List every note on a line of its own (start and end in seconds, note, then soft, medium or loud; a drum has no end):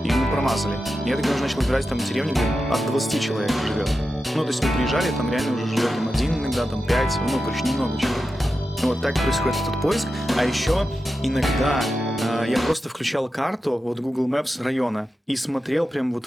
0.00 0.10 D4 medium
0.00 2.33 G4 medium
0.00 9.12 D5 medium
0.00 2.33 E5 medium
0.00 2.33 B5 soft
0.09 0.77 G1 medium
0.09 2.34 G3 medium
0.09 2.37 D4 medium
0.09 2.35 E4 medium
0.09 2.35 B4 loud
0.09 kick loud
0.09 closed hi-hat medium
0.48 closed hi-hat medium
0.85 1.53 D2 medium
0.85 closed hi-hat medium
1.23 snare loud
1.23 closed hi-hat medium
1.60 1.95 G1 medium
1.60 kick medium
1.60 closed hi-hat medium
1.99 2.33 G2 medium
1.99 closed hi-hat medium
2.35 2.70 D2 medium
2.35 4.61 D3 medium
2.35 4.61 A3 medium
2.35 4.61 C#4 medium
2.35 4.62 F#4 medium
2.35 4.62 A4 loud
2.35 6.87 F#5 medium
2.35 kick loud
2.35 closed hi-hat medium
2.40 6.87 A4 medium
2.40 4.62 C#5 medium
2.73 3.07 A2 medium
2.73 closed hi-hat medium
3.11 3.46 A2 medium
3.11 closed hi-hat medium
3.48 3.84 D2 medium
3.48 snare loud
3.48 closed hi-hat medium
3.86 4.21 D2 medium
3.86 kick medium
3.86 closed hi-hat medium
4.24 4.59 B2 medium
4.24 closed hi-hat medium
4.62 5.30 D2 medium
4.62 6.87 D3 medium
4.62 6.87 A3 medium
4.62 6.88 C#4 medium
4.62 6.88 F#4 loud
4.62 6.89 A4 loud
4.62 11.41 B5 medium
4.62 kick loud
4.62 closed hi-hat loud
5.00 closed hi-hat medium
5.38 6.06 A2 medium
5.38 closed hi-hat medium
5.76 snare loud
5.76 closed hi-hat loud
6.14 6.48 D2 medium
6.14 kick medium
6.14 closed hi-hat medium
6.52 6.86 F#1 medium
6.52 closed hi-hat medium
6.89 7.23 G1 medium
6.89 9.15 G3 medium
6.89 9.17 D4 medium
6.89 9.16 E4 medium
6.89 9.16 B4 medium
6.89 9.16 E5 medium
6.89 kick loud
6.89 closed hi-hat medium
6.93 11.41 G4 medium
7.27 7.61 D2 medium
7.27 closed hi-hat medium
7.65 7.99 D2 medium
7.65 closed hi-hat medium
8.02 8.37 G1 medium
8.02 snare loud
8.02 closed hi-hat medium
8.40 8.74 G1 medium
8.40 kick medium
8.40 closed hi-hat medium
8.77 9.12 E2 medium
8.77 closed hi-hat medium
9.15 9.84 G1 medium
9.15 11.41 G3 medium
9.15 11.43 D4 medium
9.15 11.42 E4 medium
9.15 11.42 B4 medium
9.15 11.42 E5 medium
9.15 kick loud
9.15 closed hi-hat medium
9.53 closed hi-hat medium
9.91 10.59 D2 medium
9.91 closed hi-hat medium
10.28 snare loud
10.28 closed hi-hat medium
10.67 11.01 G1 medium
10.67 kick medium
10.67 closed hi-hat medium
11.05 11.39 C#2 loud
11.05 closed hi-hat medium
11.42 11.77 D2 medium
11.42 12.73 D3 medium
11.42 12.73 A3 loud
11.42 12.73 C#4 loud
11.42 12.73 F#4 loud
11.42 12.73 A4 medium
11.42 12.73 A4 loud
11.42 12.73 C#5 medium
11.42 12.73 D5 medium
11.42 12.73 F#5 medium
11.42 kick loud
11.42 closed hi-hat loud
11.80 12.15 A2 loud
11.80 closed hi-hat medium
12.18 12.52 A2 medium
12.18 closed hi-hat medium
12.55 12.73 D2 medium
12.55 snare loud
12.55 closed hi-hat medium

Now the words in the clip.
И мы промазали. Я тогда уже начал выбирать там деревни, где от 20 человек живет. Ну, то есть мы приезжали, там реально уже живет там один иногда, там 5, ну, короче, немного человек. Вот так происходит этот поиск. А еще иногда я просто включал карту, вот Google Maps района, и смотрел прям вот,